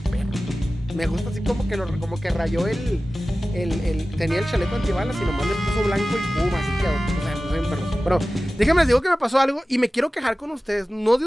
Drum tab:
CC |----------------|----------------|x---------------|----------------|
HH |x-x-x-xxx-xxx-xx|x-x-x-o-x-xxx-xx|--x-x-oxx-xxx-xx|x-x-x-o-x-x-x-ox|
SD |--oo------o-----|-ooo------oo----|--o-o-o--ooo-oo-|--oo------oo-o--|
BD |o---o--o--oo----|o---o--o--oo----|o-o--o--o----oo-|o-o--o--o----oo-|